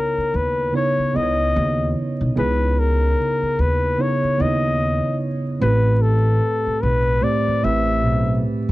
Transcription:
Already playing: C#3 B3 D#4 E4 A#4 C#5
0.18 muted upright bass stroke
0.34 D#2 B4
0.73 C#3 B3 D#4 E4 C#5
0.99 muted upright bass stroke
1.13 C#2 C#3 B3 E4 D#5
1.23 C#5
1.56 D#2
2.21 B1
2.35 C#2 C#3 B3 D#4 E4 G#4 B4
2.79 A#4
3.42 muted upright bass stroke
3.59 D#2 B4
3.98 C#3 B3 D#4 E4 C#5
4.23 muted upright bass stroke
4.38 D#2 C#3 B3 D#4 E4 C#5 D#5
5.60 A1 A2 A3 C4 G4 B4
6.02 A4
6.67 muted upright bass stroke
6.82 B1 B4
7.21 A2 A3 C4 G4 C5 D5
7.48 muted upright bass stroke
7.62 A1 A2 A3 C4 G4 B4 E5
8.05 B1

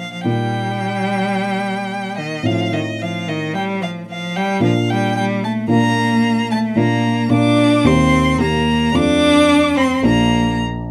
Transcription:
Already playing: A#2 A#3 D4 F4
0.00 F5
0.12 F3 F5
0.24 A#2 G3 A#3 D#4 G5
2.17 D#3 D#5
2.43 A2 F3 C4 D#4 F4 F5
2.72 D#3 D#5
3.00 F3 F5
3.28 D#3 D#5
3.54 G3 G5
3.81 F3 F5
4.09 F3 F5
4.36 G3 G5
4.60 A#2 F3 A#3 D4 F4 F5
4.90 G3 G5
5.16 G3 G5
5.44 A3 A5
5.68 A#2 A#3 D4 F4 A#5
6.51 A3 A5
6.76 A#2 A#3 D4 F4 A#5
7.30 A#2 A#3 D4 F4 D6
7.84 D#2 A#3 C4 D#4 G4 C6
8.38 D#2 A#3 D#4 G4 A#5
8.93 F2 A3 C4 D4 F4 D6
9.77 C4 C6
10.02 A#1 A#3 D4 F4 A#5

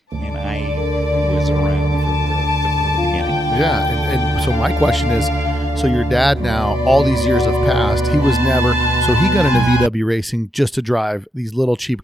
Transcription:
0.13 D2 D3 D5 A5 D6
0.77 A#4
2.03 A5
2.97 F4 F5
3.26 D2 D3 G5
4.52 F5
4.85 F5
6.38 B1 D2 B2 D5 B5 C6
7.35 F#4 F#5
7.66 F#6
8.26 A5
9.52 B1 D2 B2 G#5

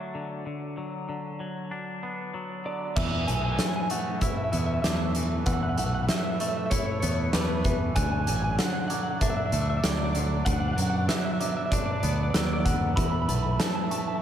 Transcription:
Already playing: D3 F#3 A3 D4
0.15 D3
0.46 D3
0.77 F#3
1.09 D3
1.40 F#3
1.71 D4
2.03 B3
2.34 F#3
2.65 D3 D5
2.96 E2 E3 A3 B3 A4 B4 E5 E6, kick, crash
3.28 B1 A3 G#5, closed hi-hat
3.35 G#5
3.44 G#5
3.52 G#5
3.59 E3 G#5, snare, closed hi-hat
3.69 G#5
3.76 G#5
3.82 G#5
3.90 A3 F#5 C#6, closed hi-hat
4.21 E4 E5, kick, closed hi-hat
4.29 E5
4.37 E5
4.44 E5
4.52 E2 B3 E5, closed hi-hat
4.60 E5
4.66 E5
4.74 E5
4.82 E2 A3 E5 D6, snare, closed hi-hat
4.90 E5
4.97 E5
5.04 E5
5.15 E3, closed hi-hat
5.46 E2 E3 F#5 E6, kick, closed hi-hat
5.54 F#5
5.63 F#5
5.69 F#5
5.78 B1 A3 F#5, closed hi-hat
5.86 F#5
5.95 F#5
6.03 F#5
6.08 E3 E5, snare, closed hi-hat
6.16 E5
6.25 E5
6.32 E5
6.40 A3 E5 C#6, closed hi-hat
6.48 E5
6.57 E5
6.66 E5
6.70 E4 C#5, kick, closed hi-hat
6.77 C#5
6.86 C#5
6.92 C#5
7.00 E2 B3 C#5, closed hi-hat
7.09 C#5
7.14 C#5
7.22 C#5
7.33 E2 A3 B4 D6, snare, closed hi-hat
7.41 B4
7.48 B4
7.55 B4
7.62 E3 B4, kick, closed hi-hat
7.69 B4
7.94 D2 D3 F#3 D4 D5 G#5 F#6, kick, closed hi-hat
8.04 G#5
8.12 G#5
8.20 G#5
8.27 A1 F#3 G#5, closed hi-hat
8.36 G#5
8.44 G#5
8.52 G#5
8.58 D3 F#5, snare, closed hi-hat
8.66 F#5
8.73 F#5
8.81 F#5
8.88 F#3 F#5 D6, closed hi-hat
8.94 F#5
9.03 F#5
9.10 F#5
9.21 D4 E5, kick, closed hi-hat
9.30 E5
9.37 E5
9.46 E5
9.52 D2 A3 E5, closed hi-hat
9.62 E5
9.70 E5
9.77 E5
9.83 D2 F#3 D5 D6, snare, closed hi-hat
9.91 D5
9.98 D5
10.04 D5
10.13 D3 D5, closed hi-hat
10.20 D5
10.45 D2 D3 B3 B4 F#5 F#6, kick, closed hi-hat
10.53 F#5
10.60 F#5
10.68 F#5
10.73 F#5
10.77 F#2 F#3, closed hi-hat
10.82 F#5
10.90 F#5
10.98 F#5
11.08 D3 E5, snare, closed hi-hat
11.16 E5
11.25 E5
11.33 E5
11.40 F#3 E5 D6, closed hi-hat
11.49 E5
11.57 E5
11.65 E5
11.71 D4 D5, kick, closed hi-hat
11.78 D5
11.86 D5
11.93 D5
12.00 D2 B3 D5, closed hi-hat
12.08 D5
12.16 D5
12.23 D5
12.30 D5 E6
12.34 D#2 F#3 D5, snare, closed hi-hat
12.46 D5
12.53 D5
12.60 D5
12.65 D3 F#5, kick, closed hi-hat
12.96 E2 E3 A3 E4 E5 B5 E6, kick, closed hi-hat
13.04 B5
13.12 B5
13.22 B5
13.28 B1 A3 B5, closed hi-hat
13.37 B5
13.44 B5
13.53 B5
13.59 E3 A5, snare, closed hi-hat
13.68 A5
13.75 A5
13.84 A5
13.91 A3 A5 C#6, closed hi-hat
14.00 A5
14.08 A5
14.16 A5

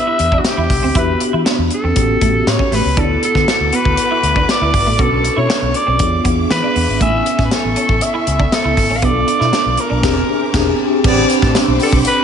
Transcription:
Already playing: B3 D4 E4 G4 E5
0.07 E4
0.19 E2, muted clean electric guitar stroke, closed hi-hat
0.32 D4, kick
0.39 F#4
0.45 G4, snare, closed hi-hat
0.57 E2 E4
0.70 C2, muted clean electric guitar stroke, kick, snare, open hi-hat
0.83 D2 C4
0.94 E2 B3 D4 E4 F#4 G4 B4, kick, closed hi-hat
1.20 muted clean electric guitar stroke, closed hi-hat
1.33 E3 E4
1.45 D4, snare, closed hi-hat
1.58 E2
1.71 A4, muted clean electric guitar stroke, closed hi-hat
1.84 E2 C4
1.95 A1 B3 C#4 F#4 G4, kick, closed hi-hat
2.21 A1 A3, kick, closed hi-hat
2.47 A2 C#5, muted clean electric guitar stroke, snare, closed hi-hat
2.59 C#4, kick
2.72 A1 A3 B4, snare, open hi-hat
2.85 C#2
2.96 D2 B3 D4 E4 F#4 A4 B4 F#5 A5 D6, kick, closed hi-hat
3.22 A4, muted clean electric guitar stroke, closed hi-hat
3.35 D3 B3, kick, snare
3.48 A4, snare, closed hi-hat
3.60 D2
3.73 B3 B4, closed hi-hat
3.85 D2, kick
3.97 closed hi-hat
4.11 E4
4.23 D2, muted clean electric guitar stroke, closed hi-hat
4.36 D4, kick
4.49 D5, snare, closed hi-hat
4.61 D2 E4
4.74 G1, muted clean electric guitar stroke, kick, open hi-hat
4.86 A1 A3
4.98 B1 B3 C#4 D4 F#4 A4 C#5 C#6, kick, closed hi-hat
5.24 muted clean electric guitar stroke, closed hi-hat
5.36 B2 E4 C#5
5.49 D4, snare, closed hi-hat
5.62 B1
5.74 D5, muted clean electric guitar stroke, closed hi-hat
5.87 B1 C4
5.99 E2 B3 D4 F4 G#4 E5 F5 D6, kick, closed hi-hat
6.24 E2 B3, kick, closed hi-hat
6.50 E3 B4, muted clean electric guitar stroke, snare, closed hi-hat
6.63 D4
6.75 E2 B3, open hi-hat
6.89 G#1
7.00 A1 A3 B3 C#4 E4 A4 E5 G#5 C#6, kick, closed hi-hat
7.26 muted clean electric guitar stroke, closed hi-hat
7.38 A2 C#4, kick, snare
7.45 B4
7.51 A4, snare, closed hi-hat
7.64 A1
7.76 C#4, closed hi-hat
7.89 A1, kick
8.01 E5, closed hi-hat
8.14 E4
8.27 C#2, muted clean electric guitar stroke, closed hi-hat
8.39 D4, kick
8.52 A4, snare, closed hi-hat
8.64 C#2 E4
8.77 G#1, muted clean electric guitar stroke, kick, snare, open hi-hat
8.90 A1 C#4
8.97 F5
9.02 B1 B3 D4 F4 G4 B4 D5 F5 A5 D6, kick, closed hi-hat
9.10 A4
9.27 muted clean electric guitar stroke, closed hi-hat
9.40 B2 E4, snare
9.52 D4, snare, closed hi-hat
9.66 B1
9.77 A#4, muted clean electric guitar stroke, closed hi-hat
9.90 B1 D4
10.02 E1 C4 D4 G4 G#4 C5 E5 G#5, kick, snare, crash
10.53 E1 C4 D4 G4 G#4, kick, snare, crash
11.03 A1 B3 C4 D4 G4 C5 D5 G5 B5 D6, kick, crash
11.30 closed hi-hat
11.42 A2 E3 D4 A4, kick, snare
11.55 snare, closed hi-hat
11.68 B1 G3 E4 C5
11.80 B3 G4 A4 D5, open hi-hat
11.93 B1, kick
12.05 B4, closed hi-hat

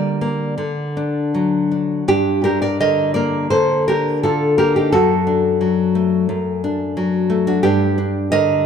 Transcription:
Already playing: D3 G3 A#3 A#4 D5
0.21 A#3
0.58 D3
0.97 D4
1.34 F#3
1.72 D4
2.08 G2 D4 G4
2.44 D4 G4 A#4
2.62 A#4 D5
2.80 D3 A#4 D#5
3.14 A#3 A#4 D5
3.50 D3 A4 C5
3.88 D4 G4 A#4
4.23 D3 F4 A4
4.58 A#3 G4 A#4
4.76 D#4 G4
4.92 F#2 F#4 A4
5.27 D4
5.61 F#3
5.95 A3
6.29 F#2
6.64 D4
6.97 F#3
7.30 A3
7.47 D4 F#4
7.63 G2 D4 G4
7.98 D4
8.32 D3 A#4 D#5

